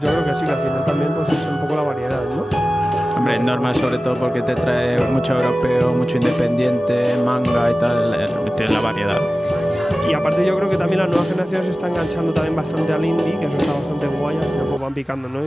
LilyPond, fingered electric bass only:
\new Staff \with { instrumentName = "Fingered electric bass" } { \clef bass \time 12/8 \key e \major \tempo 4. = 49 e,4 e8 e8 r4 e,4. e,4 e,16 r16 | e,4 e8 e8 r4 e,4. e,4 e,16 r16 | e,4 e8 e8 r4 e,4. e,4 e,16 r16 | }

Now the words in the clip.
Yo creo que sí, que al final también pues es un poco la variedad, ¿no? Hombre, somos- sobre todo porque te trae Normal. mucho europeo, mucho independiente, manga y tal. el- Tiene la variedad. Y aparte yo creo que también las nuevas generaciones se están enganchando también bastante al indie, que eso está bastante guay, al final pues van picando, ¿no?